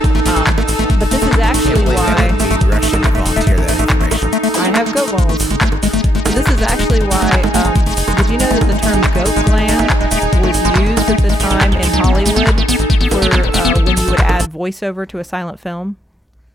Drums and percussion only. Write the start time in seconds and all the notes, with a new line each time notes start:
0.04 kick, closed hi-hat, high bongo, shaker
0.15 closed hi-hat
0.26 open hi-hat, shaker
0.36 closed hi-hat, shaker
0.47 kick, clap, closed hi-hat, shaker
0.58 closed hi-hat, high bongo
0.68 open hi-hat, shaker
0.79 closed hi-hat, shaker
0.90 kick, closed hi-hat, shaker
1.01 open hi-hat
1.11 open hi-hat, shaker
1.22 closed hi-hat, high bongo, shaker
1.33 kick, clap, closed hi-hat, shaker
1.43 closed hi-hat
1.54 open hi-hat, shaker
1.65 closed hi-hat, shaker
1.75 kick, closed hi-hat, high bongo, shaker
1.86 closed hi-hat
1.97 open hi-hat, shaker
2.07 closed hi-hat, shaker
2.18 kick, clap, closed hi-hat, shaker
2.29 closed hi-hat
2.39 open hi-hat, high bongo, shaker
2.51 closed hi-hat, shaker
2.61 kick, closed hi-hat, shaker
2.72 closed hi-hat
2.83 open hi-hat, shaker
2.93 closed hi-hat, high bongo, shaker
3.04 kick, clap, closed hi-hat, shaker
3.15 closed hi-hat
3.26 open hi-hat, shaker
3.36 closed hi-hat, shaker
3.46 kick, closed hi-hat, shaker
3.58 closed hi-hat, high bongo
3.68 open hi-hat, shaker
3.79 closed hi-hat, shaker
3.90 kick, clap, closed hi-hat, shaker
4.01 closed hi-hat
4.11 open hi-hat, high bongo, shaker
4.22 closed hi-hat, shaker
4.32 closed hi-hat, shaker
4.43 open hi-hat
4.54 open hi-hat, shaker
4.65 closed hi-hat, shaker
4.75 clap, closed hi-hat, high bongo, shaker
4.86 closed hi-hat
4.97 open hi-hat, shaker
5.07 closed hi-hat, shaker
5.18 kick, closed hi-hat, shaker
5.29 closed hi-hat
5.40 open hi-hat, shaker
5.50 closed hi-hat, shaker
5.61 kick, clap, closed hi-hat, shaker
5.72 closed hi-hat, high bongo
5.83 open hi-hat, shaker
5.93 closed hi-hat, shaker
6.04 kick, closed hi-hat, shaker
6.15 closed hi-hat
6.26 open hi-hat, high bongo, shaker
6.36 closed hi-hat, shaker
6.47 kick, clap, closed hi-hat, shaker
6.58 closed hi-hat
6.68 open hi-hat, shaker
6.79 closed hi-hat, shaker
6.90 kick, closed hi-hat, high bongo, shaker
7.01 closed hi-hat
7.11 open hi-hat, shaker
7.22 closed hi-hat, shaker
7.33 kick, clap, closed hi-hat, shaker
7.43 closed hi-hat, high bongo
7.54 open hi-hat, shaker
7.65 closed hi-hat, shaker
7.75 kick, closed hi-hat, shaker
7.86 open hi-hat
7.97 open hi-hat, shaker
8.07 closed hi-hat, high bongo, shaker
8.18 kick, clap, closed hi-hat, shaker
8.29 closed hi-hat
8.39 open hi-hat, shaker
8.50 closed hi-hat, shaker
8.61 kick, closed hi-hat, high bongo, shaker
8.72 closed hi-hat
8.83 open hi-hat, shaker
8.93 closed hi-hat, shaker
9.04 kick, clap, closed hi-hat, shaker
9.15 closed hi-hat
9.26 open hi-hat, high bongo, shaker
9.36 closed hi-hat, shaker
9.47 kick, closed hi-hat, shaker
9.58 closed hi-hat
9.68 open hi-hat, shaker
9.79 high bongo, shaker
9.90 kick, clap, closed hi-hat, shaker
10.01 closed hi-hat
10.11 open hi-hat, shaker
10.22 closed hi-hat, shaker
10.33 kick, closed hi-hat, shaker
10.43 closed hi-hat, high bongo
10.54 open hi-hat, shaker
10.65 closed hi-hat, shaker
10.76 kick, clap, closed hi-hat, shaker
10.86 closed hi-hat
10.97 open hi-hat, high bongo, shaker
11.08 closed hi-hat, shaker
11.18 kick, closed hi-hat, shaker
11.29 open hi-hat
11.40 open hi-hat, shaker
11.50 closed hi-hat, shaker
11.61 kick, clap, closed hi-hat, high bongo, shaker
11.72 closed hi-hat
11.83 open hi-hat, shaker
11.94 shaker
12.04 kick, closed hi-hat, shaker
12.15 closed hi-hat
12.26 open hi-hat, shaker
12.36 closed hi-hat, shaker
12.47 kick, clap, closed hi-hat, shaker
12.58 closed hi-hat, high bongo
12.69 open hi-hat, shaker
12.79 closed hi-hat, shaker
12.90 kick, closed hi-hat, shaker
13.01 closed hi-hat
13.11 open hi-hat, high bongo, shaker
13.22 closed hi-hat, shaker
13.33 kick, clap, closed hi-hat, shaker
13.43 closed hi-hat
13.54 open hi-hat, shaker
13.65 closed hi-hat, shaker
13.75 kick, closed hi-hat, high bongo, shaker
13.86 closed hi-hat
13.97 open hi-hat, shaker
14.08 closed hi-hat, shaker
14.18 kick, clap, closed hi-hat, shaker
14.29 closed hi-hat, high bongo
14.40 open hi-hat, shaker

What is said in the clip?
Um, but this is Can't actually believe why they wouldn't be rushing to volunteer that information. I have goat balls. But this is actually why. Um, did you know that the term goat gland was used at the time in Hollywood for uh, when you would add voiceover to a silent film?